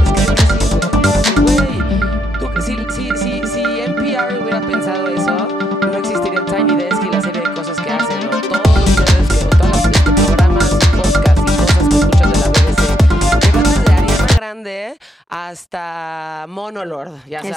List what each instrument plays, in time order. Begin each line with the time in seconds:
Already playing: ambient pad A3 D5, analog synth lead G4
0.06 analog synth bass G1, acid bass G3, closed hi-hat
0.17 analog synth bass G1, acid bass G3, open hi-hat
0.28 analog synth bass G1, acid bass G3, closed hi-hat, high woodblock
0.39 acid bass A3, kick, clap, closed hi-hat
0.49 analog synth bass G1, closed hi-hat, high woodblock
0.60 analog synth bass G1, open hi-hat
0.71 analog synth bass G1, closed hi-hat
0.82 acid bass F3, closed hi-hat, high woodblock
0.93 analog synth bass G1, acid bass A3, analog synth lead D4, closed hi-hat
1.04 analog synth bass G2, acid bass G3, open hi-hat, high woodblock
1.15 analog synth bass G1, open hi-hat
1.26 acid bass A3, clap, closed hi-hat
1.36 analog synth bass G1, acid bass F3, analog synth lead D4, closed hi-hat, high woodblock
1.47 analog synth bass G1, acid bass G3, open hi-hat
1.58 analog synth bass G1, acid bass G3, closed hi-hat, high woodblock
1.69 acid bass G3, ambient pad D4 D5, closed hi-hat, crash, impact
1.80 acid bass G3, closed hi-hat, high woodblock
1.84 ambient pad G4 G5
1.91 acid bass G3, closed hi-hat
2.02 acid bass G3, closed hi-hat, high woodblock
2.12 acid bass A3, closed hi-hat
2.23 closed hi-hat
2.34 closed hi-hat, high woodblock
2.45 closed hi-hat
2.56 acid bass F3, closed hi-hat, high woodblock
2.67 acid bass A3
2.78 acid bass A3, closed hi-hat
2.89 closed hi-hat, high woodblock
2.99 acid bass G3, closed hi-hat
3.10 acid bass G3, high woodblock
3.21 acid bass G3, closed hi-hat
3.32 acid bass G3, closed hi-hat
3.43 acid bass A3, closed hi-hat, high woodblock
3.54 closed hi-hat
3.65 closed hi-hat, high woodblock
3.76 closed hi-hat
3.86 acid bass F3, closed hi-hat
3.97 acid bass A3, closed hi-hat, high woodblock
4.08 acid bass A3, closed hi-hat
4.19 closed hi-hat, high woodblock
4.30 acid bass G3, closed hi-hat
4.41 acid bass G3
4.52 acid bass G3, closed hi-hat, high woodblock
4.62 acid bass G3, closed hi-hat
4.73 acid bass A3, closed hi-hat, high woodblock
4.95 closed hi-hat
5.06 closed hi-hat, high woodblock
5.17 acid bass F3, analog synth lead G4, closed hi-hat
5.28 acid bass A3, closed hi-hat, high woodblock
5.39 acid bass A3, closed hi-hat
5.49 closed hi-hat
5.60 acid bass G3, closed hi-hat, high woodblock
5.71 acid bass G3, closed hi-hat
5.82 acid bass G3, closed hi-hat, high woodblock
5.93 acid bass G3, closed hi-hat
6.04 acid bass A3, closed hi-hat
6.15 analog synth lead F4, high woodblock
6.26 closed hi-hat
6.36 closed hi-hat, high woodblock
6.47 acid bass F3, closed hi-hat
6.58 acid bass A3, analog synth lead D4
6.69 acid bass A3, closed hi-hat, high woodblock
6.80 closed hi-hat
6.91 acid bass G3, analog synth lead A4, closed hi-hat, high woodblock
7.02 acid bass G3, closed hi-hat
7.13 acid bass G3, closed hi-hat
7.23 closed hi-hat, high woodblock
7.34 acid bass A3, closed hi-hat
7.45 closed hi-hat, high woodblock
7.56 closed hi-hat
7.67 closed hi-hat
7.78 acid bass F3, closed hi-hat, high woodblock
7.89 acid bass A3, analog synth lead A#4
7.99 acid bass A#3, closed hi-hat, high woodblock
8.10 acid bass G3, closed hi-hat
8.21 acid bass A#3, closed hi-hat
8.32 acid bass A3, analog synth lead C5, closed hi-hat, high woodblock
8.43 acid bass G4, closed hi-hat
8.54 acid bass A3, closed hi-hat, high woodblock
8.65 acid bass G3, ambient pad D4 D5, analog synth lead G4, kick, closed hi-hat, crash, impact
8.76 analog synth bass G1, acid bass G3, high woodblock
8.86 analog synth bass G1, acid bass G3, open hi-hat
8.97 analog synth bass G1, closed hi-hat, high woodblock
9.08 acid bass A3, kick, clap, closed hi-hat
9.19 analog synth bass G1
9.30 analog synth bass G1, open hi-hat, high woodblock
9.41 analog synth bass G1, closed hi-hat
9.52 acid bass F3, kick, closed hi-hat, high woodblock
9.63 analog synth bass G1, acid bass A3, analog synth lead F4, closed hi-hat
9.73 analog synth bass G1, acid bass A3, open hi-hat
9.84 analog synth bass A1, closed hi-hat, high woodblock
9.95 acid bass G3, kick, clap, closed hi-hat
10.06 analog synth bass G1, acid bass G3, analog synth lead D4, closed hi-hat, high woodblock
10.17 analog synth bass G1, acid bass G3, open hi-hat
10.28 analog synth bass G1, acid bass G3, closed hi-hat
10.39 acid bass A3, analog synth lead F4, kick, closed hi-hat, high woodblock
10.50 analog synth bass G1
10.60 analog synth bass G1, open hi-hat, high woodblock
10.71 analog synth bass G1, closed hi-hat
10.82 acid bass F3, kick, clap, closed hi-hat
10.93 analog synth bass G1, acid bass A3, high woodblock
11.04 analog synth bass G1, acid bass A3, open hi-hat
11.15 analog synth bass G1, closed hi-hat, high woodblock
11.26 acid bass G3, kick, closed hi-hat
11.36 analog synth bass G1, acid bass G3, analog synth lead D4, closed hi-hat
11.47 analog synth bass G1, acid bass G3, open hi-hat, high woodblock
11.58 analog synth bass A1, acid bass G3, open hi-hat
11.69 acid bass A3, kick, clap, closed hi-hat, high woodblock
11.80 analog synth bass G1, analog synth lead D4, closed hi-hat
11.91 analog synth bass G1, open hi-hat
12.02 analog synth bass G1, closed hi-hat, high woodblock
12.12 acid bass F3, analog synth lead G4, ambient pad F5, kick, closed hi-hat
12.23 analog synth bass G1, acid bass A3, high woodblock
12.34 analog synth bass G1, acid bass A3, open hi-hat
12.45 analog synth bass G1, closed hi-hat
12.56 acid bass G3, kick, clap, closed hi-hat, high woodblock
12.67 analog synth bass G1, acid bass G3
12.78 analog synth bass G1, acid bass G3, open hi-hat, high woodblock
12.89 analog synth bass G1, acid bass G3, closed hi-hat
12.99 acid bass A3, kick, closed hi-hat
13.10 analog synth bass G1, analog synth lead F4, closed hi-hat, high woodblock
13.21 analog synth bass G1, open hi-hat
13.32 analog synth bass A1, closed hi-hat, high woodblock
13.43 acid bass F3, kick, clap, closed hi-hat
13.54 analog synth bass G1, acid bass A3, analog synth lead D4, closed hi-hat
13.65 analog synth bass G1, acid bass A3, open hi-hat, high woodblock
13.76 analog synth bass G1, closed hi-hat
13.86 acid bass G3, analog synth lead A4, kick, closed hi-hat, high woodblock
13.97 analog synth bass G1, acid bass G3, closed hi-hat
14.08 analog synth bass G1, acid bass G3, open hi-hat
14.19 analog synth bass G1, acid bass G3, closed hi-hat, high woodblock
14.30 acid bass A3, kick, clap, closed hi-hat